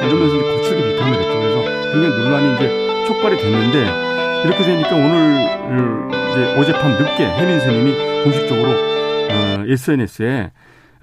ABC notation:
X:1
M:6/8
L:1/16
Q:3/8=63
K:Dmix
V:1 name="Lead electric guitar"
A6 A4 B2- | B4 A6 G2 | B4 d2 e4 z2 | z2 B4 c2 d2 c2 |
A8- A2 d2 |]
V:2 name="Clean electric guitar"
D,2 D2 A,2 E2 D2 A,2 | G,2 D2 B,2 A2 C D B,2 | E,,2 E2 G,2 F2 E2 G,2 | C,2 D2 G,2 G2 D2 G,2 |
D,2 D2 A,2 G2 D2 A,2 |]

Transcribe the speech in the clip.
이러면서 이제 거칠게 비판을 했죠. 그래서 굉장히 논란이 이제 촉발이 됐는데 이렇게 되니까 오늘 이제 어젯밤 늦게 해민 스님이 공식적으로 어 SNS에 어